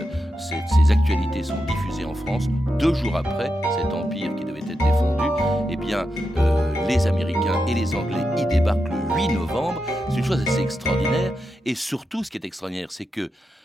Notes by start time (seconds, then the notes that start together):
Already playing: A3 C4 D4
0.12 F2, high conga
0.32 F5, high conga
0.51 G5, high conga, claves
0.71 D2 A#5, high conga
0.90 G#5, high conga
1.10 F3 C4 E4 A5, high conga, claves
1.29 C5, high conga
1.49 E5, high conga
1.68 G1 B5, high conga, low conga, claves
1.88 F3 B3 D#4, high conga
2.07 high conga
2.26 C2, high conga, claves
2.46 high conga
2.66 F3 A#3 D4 D#4, high conga
2.86 high conga
3.05 high conga, claves
3.24 G2 G4 D5 D#5 G5, high conga
3.44 high conga
3.63 A#4 F5 G5 A#5, high conga, claves
3.82 A2 G4 D5 D#5 G5, high conga
4.03 high conga
4.21 G3 C4 D#4, high conga, claves
4.41 high conga
4.61 high conga
4.79 D2 A#4 D5 F#5 A#5, high conga, low conga, claves
4.99 A#3 C4 F#4, high conga, low conga
5.19 D5 A5 A#5 D6, high conga
5.38 G1 A#4 D5 F#5 A#5, high conga, claves
5.59 high conga
5.78 A3 A#3 F4, high conga
5.98 high conga
6.16 high conga, claves
6.35 D2 G4 A#4 D5 G5, high conga
6.56 G#4 G#5, high conga
6.75 G4 A#4 D5 G5, high conga, claves
6.94 F2, high conga
7.14 high conga
7.34 G3 G#3 D#4 A#4 A#5, high conga, claves
7.49 B5
7.53 C5 G5 G#5 C6, high conga
7.73 high conga
7.91 A#1 F4 G#4 C5 F5, high conga, low conga, claves
8.11 D3 G#3 C4 G#4 D5 F5 G#5, high conga, low conga
8.31 F4 C5 D5 F5, high conga
8.50 D#2, high conga, claves
8.70 high conga
8.90 F3 G3 C4 G#4 G#5, high conga
9.10 A#4 F5 G5 A#5, high conga
9.29 high conga, claves
9.48 A#1 G4 C5 D#5 G5, high conga
9.68 G#4 G#5, high conga
9.87 G4 C5 D#5 G5, high conga, claves
10.07 C2, high conga
10.26 high conga
10.46 C2 A#4 C5 D#5, high conga, claves
10.85 C2 A#4 C5 D#5, high conga, claves
11.04 C2 A#4 C5 D#5, high conga, claves